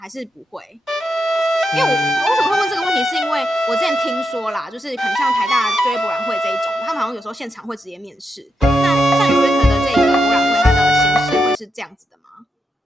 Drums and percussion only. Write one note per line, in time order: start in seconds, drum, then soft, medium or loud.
8.62 bombo rim soft
8.62 bombo low soft
8.97 bombo rim soft
9.12 bombo rim soft
9.30 bombo rim soft
9.63 bombo low medium
9.97 bombo rim soft
10.14 bombo rim soft
10.65 bombo rim soft
10.65 bombo low medium
10.99 bombo rim soft
11.16 bombo rim medium
11.33 bombo rim soft